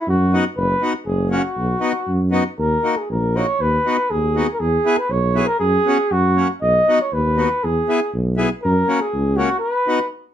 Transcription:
0.08 F#2 F#4
0.33 B3 D#4 F#4
0.56 F#1 B4
0.82 B3 D#4 F#4
1.06 F#1 G#4
1.30 A#3 C#4 F#4
1.57 B1
1.80 B3 D#4 F#4
2.08 F#2
2.31 B3 D#4 F#4
2.59 D#2 A#4
2.83 A#3 D#4 F#4
2.97 G#4
3.10 A#1 A#4
3.35 A#3 D#4 F#4 C#5
3.60 D#2 B4
3.85 B3 D#4 F#4
4.11 D#2 G#4
4.36 B3 D#4 F#4
4.54 A#4
4.60 E2 G#4
4.85 B3 E4 G#4
4.98 B4
5.10 B1 C#5
5.35 B3 E4 G#4
5.46 A#4
5.60 F#2 G#4
5.86 B3 C#4 F#4
6.11 F#2 F#4
6.36 A#3 C#4 F#4
6.62 B1 D#5
6.88 B3 D#4 F#4
7.01 C#5
7.13 D#2 B4
7.37 B3 D#4 F#4
7.64 E2 G#4
7.88 B3 E4 G#4
8.14 B1
8.36 B3 E4 G#4
8.63 F#2 A#4
8.87 A#3 C#4 F#4
9.01 G#4
9.14 C#2
9.37 A#3 C#4 F#4
9.59 B4
9.87 B3 D#4 F#4

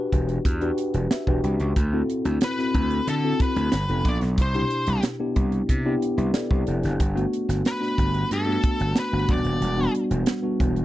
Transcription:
Already playing: D4 F#4 G4 B4
0.12 E1, kick, closed hi-hat
0.29 closed hi-hat
0.45 E2, kick, closed hi-hat
0.61 D4 F#4 G4 B4, closed hi-hat
0.78 closed hi-hat
0.94 E1, closed hi-hat
1.11 E5, snare, closed hi-hat
1.27 E1 D4 F#4 G4 B4, kick
1.44 C2 G5, closed hi-hat
1.60 C#2, closed hi-hat
1.76 D2, kick, closed hi-hat
1.93 C4 E4 F#4 A4
2.10 closed hi-hat
2.25 D2, closed hi-hat
2.41 B4, snare, closed hi-hat
2.58 C4 E4 F#4 A4, snare, closed hi-hat
2.74 D2, kick, closed hi-hat
2.91 closed hi-hat
3.07 D3 A4, closed hi-hat
3.24 C4 E4 F#4 A4
3.40 B4, kick, closed hi-hat
3.56 D2, closed hi-hat
3.72 G1, snare, closed hi-hat
3.88 F1 B3 D4 F4 A4, closed hi-hat
4.05 A#1 D5, kick, closed hi-hat
4.21 B1, snare, closed hi-hat
4.38 C2, kick, closed hi-hat
4.42 C5
4.54 B2 D4 E4 G4, closed hi-hat
4.70 closed hi-hat
4.86 C2, closed hi-hat
5.03 snare, closed hi-hat
5.20 B3 D4 E4 G4
5.36 C2, kick, closed hi-hat
5.52 closed hi-hat
5.69 C3, kick, closed hi-hat
5.85 B3 D4 E4 G4
6.02 closed hi-hat
6.18 C2 B4 E5, closed hi-hat
6.34 A4 D5, snare, closed hi-hat
6.50 C2 G4 C5, kick
6.67 F1 E4 A4, closed hi-hat
6.83 F#1 D4 G4, snare, closed hi-hat
7.00 G1, kick, closed hi-hat
7.15 A3 B3 D4 F#4, closed hi-hat
7.33 closed hi-hat
7.49 G1, snare, closed hi-hat
7.65 B4, snare, closed hi-hat
7.80 A3 B3 D4 F#4, snare
7.98 G1, kick, closed hi-hat
8.14 closed hi-hat
8.31 G2 A4, closed hi-hat
8.46 A3 B3 D4 F#4
8.63 kick, closed hi-hat
8.80 G1, closed hi-hat
8.96 B4, snare, closed hi-hat
9.12 G1 A3 B3 D4 F#4
9.28 E1 G3 B3 D4 F#4 D5, kick, closed hi-hat
9.45 D#1, closed hi-hat
9.61 E1, closed hi-hat
9.77 G3 B3 D4 F#4
9.95 closed hi-hat
10.11 E1, closed hi-hat
10.26 snare, closed hi-hat
10.42 G3 B3 D4 F#4
10.60 E1, kick, closed hi-hat
10.76 closed hi-hat

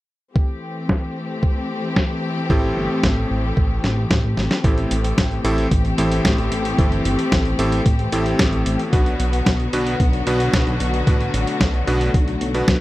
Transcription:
0.36 E3 A3 C4 G4, kick
0.89 kick, snare
1.43 kick
1.96 kick, snare
2.50 A1 A2 C4 E4 G4 A4, kick
2.77 G1
3.03 A1, kick, snare
3.30 A1
3.57 A1, kick
3.84 A1, snare
4.11 A1, kick, snare
4.24 A1
4.37 A1, snare
4.51 snare
4.64 A1 A2 E3 A3 C4 E4 G4 A4, kick, closed hi-hat
4.78 closed hi-hat
4.91 A1, closed hi-hat
5.04 closed hi-hat
5.18 A1, kick, snare, closed hi-hat
5.31 closed hi-hat
5.44 A1 A2 C4 E4 G4 A4, closed hi-hat
5.58 closed hi-hat
5.71 A1, kick, closed hi-hat
5.85 closed hi-hat
5.98 A1 A2 C4 E4 G4 A4, closed hi-hat
6.12 closed hi-hat
6.25 A1, kick, snare, closed hi-hat
6.38 A1, closed hi-hat
6.52 A1, closed hi-hat
6.65 closed hi-hat
6.78 G1 A2 C4 E4 G4 A4, kick, closed hi-hat
6.92 closed hi-hat
7.05 G1, closed hi-hat
7.19 closed hi-hat
7.32 A1, kick, snare, closed hi-hat
7.45 closed hi-hat
7.59 A1 A2 C4 E4 G4 A4, closed hi-hat
7.72 closed hi-hat
7.86 A1, kick, closed hi-hat
7.99 closed hi-hat
8.12 A1 A2 C4 E4 G4 A4, closed hi-hat
8.26 closed hi-hat
8.39 A1, kick, snare, closed hi-hat
8.53 A1, closed hi-hat
8.66 A1, closed hi-hat
8.79 closed hi-hat
8.93 B1 B2 D3 F#3 B3 D4 F#4 B4, kick, closed hi-hat
9.06 closed hi-hat
9.20 B1, closed hi-hat
9.33 closed hi-hat
9.46 B1, kick, snare, closed hi-hat
9.60 closed hi-hat
9.73 B1 B2 B3 D4 F#4 B4, closed hi-hat
9.87 closed hi-hat
10.00 B1, kick, closed hi-hat
10.13 closed hi-hat
10.27 B1 B2 B3 D4 F#4 B4, closed hi-hat
10.40 closed hi-hat
10.53 B1, kick, snare, closed hi-hat
10.67 B1, closed hi-hat
10.80 B1, closed hi-hat
10.94 closed hi-hat
11.07 A1 B2 A3 B3 D4 F#4 B4, kick, closed hi-hat
11.21 closed hi-hat
11.34 A1, closed hi-hat
11.47 closed hi-hat
11.61 B1, kick, snare, closed hi-hat
11.74 closed hi-hat
11.87 B1 B2 B3 D4 F#4 B4, closed hi-hat
12.01 closed hi-hat
12.14 B1, kick, closed hi-hat
12.28 closed hi-hat
12.41 B1, closed hi-hat
12.54 B2 B3 D4 F#4 B4, closed hi-hat
12.68 B1, kick, snare, closed hi-hat

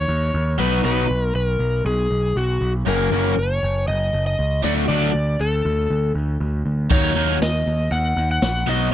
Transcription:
Already playing: C#5
0.08 D#2
0.34 D#2
0.58 B1 B2 F#3 B3 D#4 F#4 B4
0.83 B1 B2 F#3 B3 D#4 F#4 B4
1.10 B1
1.23 A#4
1.34 B1 B4
1.47 A#4
1.59 B1
1.85 B1 G#4
2.11 B1
2.36 B1 F#4
2.61 B1
2.85 F#1 F#2 C#3 F#3 A#3 C#4 F#4 A#4
3.11 F#1 F#2 C#3 F#3 A#3 C#4 F#4
3.37 F#1 C#5
3.63 F#1
3.88 F#1 D#5
4.13 F#1
4.27 D#5
4.39 C#2
4.63 D2 D3 F#3 A3 D4 F#4 D5
4.88 D2 D3 F#3 A3 D4 F#4 D5
5.14 D2
5.40 D2 A4
5.65 D2
5.90 D2
6.15 D2
6.40 D2
6.66 D2
6.90 D#2 D#3 F#3 A#3 D#4 F#4 C#5, kick, open hi-hat
7.15 D#2 D#3 F#3 A#3 D#4 F#4, open hi-hat
7.30 snare
7.41 D#2 D#5, snare, open hi-hat
7.66 D#2, open hi-hat
7.91 D#2 F#5, open hi-hat
8.17 D#2, open hi-hat
8.31 F#5
8.42 A#1, snare, open hi-hat
8.66 B1 B2 F#3 B3 D#4 F#4 D#5, open hi-hat

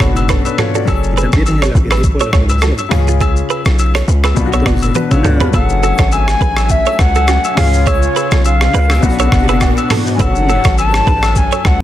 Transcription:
Already playing: B2 B3 D4 F#4
0.00 F#1 A4 C#5, kick, cross-stick, shaker
0.16 high agogo, shaker
0.29 C#4 F#4 A4 B4, kick, cross-stick, shaker
0.45 D4 B4, high agogo, shaker
0.58 F4 F#4 A4 C#5, cross-stick, mid tom, shaker
0.74 F#4 A4 D5, shaker
0.85 F#1 F#3 C#4 G#4 A4, kick, high agogo, shaker
0.89 F#4 A4
1.03 shaker
1.17 G#4 B4, high agogo, shaker
1.32 G#1, kick, cross-stick, shaker
1.46 high agogo, shaker
1.62 A4 C#5, cross-stick, shaker
1.75 A1, kick, shaker
1.91 G#4 B4, cross-stick, high agogo, shaker
2.04 kick, shaker
2.20 A4 C#5, high agogo, shaker
2.33 C#2 A4 C#5, kick, cross-stick, shaker
2.49 high agogo, shaker
2.62 F#4 A4, cross-stick, shaker
2.78 high agogo, shaker
2.89 C#2 C#3 C#4 F4 G#4, cross-stick, mid tom, shaker
2.93 F4 G#4
3.08 F4 G#4, shaker
3.21 F4 G#4, kick, high agogo, shaker
3.36 shaker
3.50 G#4 B4, high agogo, shaker
3.65 B1, cross-stick, shaker
3.79 high agogo, shaker
3.95 A4 C#5, cross-stick, shaker
4.08 C#2, shaker
4.24 G#4 B4, cross-stick, high agogo, shaker
4.34 B1 B2 B3 D4, kick, shaker
4.39 F4
4.46 F#4
4.53 A4 C#5, high agogo, shaker
4.66 F#1 B4 D5, kick, cross-stick, shaker
4.82 high agogo, shaker
4.95 D4 F#4 B4, high tom, shaker
5.11 A1 F4 C#5, mid tom, high agogo, shaker
5.24 C#2 F#4 A4 D5, mid tom, shaker
5.40 D4 G#4 B4, floor tom, shaker
5.51 F#1 F#3 A3 C#4 G#4 B4 F#5 G#5, kick, high agogo, shaker
5.55 G#4 A4
5.69 shaker
5.83 F#4 A4, high agogo, shaker
5.98 G#1 A4 C#5, kick, cross-stick, shaker
6.12 G#5, high agogo, shaker
6.28 cross-stick, shaker
6.41 A1 G#4 B4, kick, shaker
6.57 cross-stick, high agogo, shaker
6.69 E5, kick, shaker
6.86 A4 C#5, high agogo, shaker
6.99 C#2 F#5, kick, cross-stick, shaker
7.15 F#4 A4, high agogo, shaker
7.28 C#4 F#4, cross-stick, low woodblock, shaker
7.44 high agogo, shaker
7.55 C#2 C#3 C#4 F4 G#4 F5, cross-stick, mid tom, open hi-hat, shaker
7.60 G#4
7.74 shaker
7.86 G#4 C#5, kick, high agogo, shaker
8.02 shaker
8.16 G#4 B4, high agogo, shaker
8.31 B1 A4 C#5, cross-stick, shaker
8.45 F5, high agogo, shaker
8.61 cross-stick, shaker
8.74 C#2 G#4 B4, shaker
8.90 cross-stick, high agogo, shaker
9.01 B1 B2 B3 C#4 D4 F#4 F#5, kick, shaker
9.06 F#4
9.11 D4
9.19 A4 C#5, high agogo, shaker
9.32 F#1, kick, cross-stick, shaker
9.48 G#4 B4, high agogo, shaker
9.61 D4 F#4, kick, cross-stick, low woodblock, shaker
9.77 high agogo, shaker
9.90 F#4 A4, cross-stick, mid tom, open hi-hat, shaker
10.07 shaker
10.15 F#3 G#5
10.19 F#1 F#3 C#4 F#4 G#4 A4 B4 F#5, kick, high agogo, shaker
10.35 shaker
10.49 F#4 A4, high agogo, shaker
10.64 G#1 A4 C#5, kick, cross-stick, shaker
10.78 A5, high agogo, shaker
10.94 cross-stick, shaker
11.07 A1 G#4 B4, kick, shaker
11.23 cross-stick, high agogo, shaker
11.36 G#5, kick, shaker
11.52 A4 C#5, high agogo, shaker
11.65 C#2 F#5, kick, cross-stick, shaker

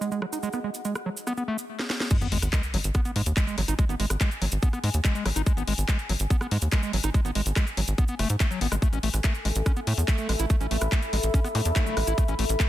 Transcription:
Already playing: G#4 D#5 F#5
0.01 G#3, cabasa
0.12 G#3, cabasa
0.22 F#3, cross-stick
0.33 D#4, cabasa
0.43 G#3, cabasa
0.53 B3, cross-stick, cabasa
0.64 G#3
0.74 cabasa
0.85 G#3, cabasa
0.95 cross-stick, cabasa
1.06 F#3
1.17 cabasa
1.27 B3, cross-stick, cabasa
1.37 B3, cabasa
1.48 A3
1.58 cabasa
1.79 snare
1.90 snare
2.00 snare
2.10 G#3, kick, closed hi-hat, crash, sub drop, cabasa
2.21 G#1 B3, closed hi-hat, cabasa
2.32 G#1 G#3, open hi-hat
2.42 G#1, cross-stick, closed hi-hat, cabasa
2.53 G#3, kick, clap, closed hi-hat, cabasa
2.63 closed hi-hat, cabasa
2.74 G#1 F#3, open hi-hat
2.84 G#1, closed hi-hat, cabasa
2.94 B3, kick, cross-stick, closed hi-hat, cabasa
2.98 G#5
3.05 B3, closed hi-hat, cabasa
3.16 G#2 G#3, open hi-hat
3.26 D#2, closed hi-hat, cabasa
3.37 G#3, kick, clap, closed hi-hat, cabasa
3.47 G#3, closed hi-hat, cabasa
3.58 G#1 F#3, cross-stick, open hi-hat
3.68 G#1 D#4, closed hi-hat, cabasa
3.79 G#3, kick, closed hi-hat, cabasa
3.89 G#1 B3, closed hi-hat, cabasa
4.00 G#1 G#3, open hi-hat
4.10 G#1, cross-stick, closed hi-hat, cabasa
4.21 G#3, kick, clap, closed hi-hat, cabasa
4.31 closed hi-hat, cabasa
4.42 G#1 F#3, open hi-hat
4.52 G#1, closed hi-hat, cabasa
4.62 B3, kick, closed hi-hat, cabasa
4.73 B3, cross-stick, closed hi-hat, cabasa
4.84 G#2 G#3, open hi-hat
4.94 D#2, closed hi-hat, cabasa
5.05 G#3, kick, clap, closed hi-hat, cabasa
5.15 G#3, closed hi-hat, cabasa
5.26 G#1 F#3, cross-stick, open hi-hat
5.36 G#1 D#4, closed hi-hat, cabasa
5.46 G#3, kick, closed hi-hat, cabasa
5.57 G#1 B3, closed hi-hat, cabasa
5.67 G#1 G#3, open hi-hat
5.78 G#1, closed hi-hat, cabasa
5.88 G#3, kick, cross-stick, clap, closed hi-hat, cabasa
5.99 closed hi-hat, cabasa
6.09 G#1 F#3, open hi-hat
6.19 G#1, closed hi-hat, cabasa
6.30 B3, kick, closed hi-hat, cabasa
6.41 B3, cross-stick, closed hi-hat, cabasa
6.51 G#2 G#3, open hi-hat
6.61 D#2, closed hi-hat, cabasa
6.72 G#3, kick, clap, closed hi-hat, cabasa
6.83 G#3, closed hi-hat, cabasa
6.93 G#1 F#3, open hi-hat
7.03 G#1 D#4, cross-stick, closed hi-hat, cabasa
7.14 G#3, kick, closed hi-hat, cabasa
7.25 G#1 B3, closed hi-hat, cabasa
7.35 G#1 G#3, open hi-hat
7.46 G#1, closed hi-hat, cabasa
7.56 G#3, kick, cross-stick, clap, closed hi-hat, cabasa
7.67 closed hi-hat, cabasa
7.77 G#1 F#3, open hi-hat
7.88 G#1, closed hi-hat, cabasa
7.98 B3, kick, closed hi-hat, cabasa
8.08 B3, closed hi-hat, cabasa
8.19 F#1 A3, cross-stick, open hi-hat
8.29 G#2, closed hi-hat, cabasa
8.40 A3, kick, clap, closed hi-hat, cabasa
8.51 F#3, closed hi-hat, cabasa
8.61 G#1 B3, open hi-hat
8.72 G#1 G#3, cross-stick, closed hi-hat, cabasa
8.82 A3 A4, kick, closed hi-hat, cabasa
8.93 A1 C#4, closed hi-hat, cabasa
9.03 A1 A3, open hi-hat
9.14 A1, cross-stick, closed hi-hat, cabasa
9.24 A3, kick, clap, closed hi-hat, cabasa
9.35 closed hi-hat, cabasa
9.40 E5
9.45 A1 G#3, open hi-hat
9.55 A1, closed hi-hat, cabasa
9.66 C#4, kick, cross-stick, closed hi-hat, cabasa
9.76 B3, closed hi-hat, cabasa
9.87 A2 A3, open hi-hat
9.95 E2 B5, closed hi-hat, cabasa
10.08 A3, kick, clap, closed hi-hat, cabasa
10.18 A3, closed hi-hat, cabasa
10.29 A1 G#3, cross-stick, open hi-hat
10.39 A1 E4, closed hi-hat, cabasa
10.50 A3, kick, closed hi-hat, cabasa
10.61 A1 C#4, closed hi-hat, cabasa
10.71 A1 A3, open hi-hat
10.81 A1, cross-stick, closed hi-hat, cabasa
10.92 A3, kick, clap, closed hi-hat, cabasa
11.02 closed hi-hat, cabasa
11.13 A1 G#3, open hi-hat
11.23 A1, closed hi-hat, cabasa
11.34 C#4, kick, closed hi-hat, cabasa
11.44 B3, cross-stick, closed hi-hat, cabasa
11.55 A2 A3, open hi-hat, zap
11.65 E2, closed hi-hat, cabasa
11.76 A3, kick, clap, closed hi-hat, cabasa
11.86 A3, closed hi-hat, cabasa
11.97 A1 G#3, cross-stick, open hi-hat
12.07 A1 E4, closed hi-hat, cabasa
12.18 A3, kick, closed hi-hat, cabasa
12.28 A1 C#4, closed hi-hat, cabasa
12.39 A1 A3, open hi-hat
12.49 A1, closed hi-hat, cabasa
12.60 A3, kick, cross-stick, clap, closed hi-hat, cabasa

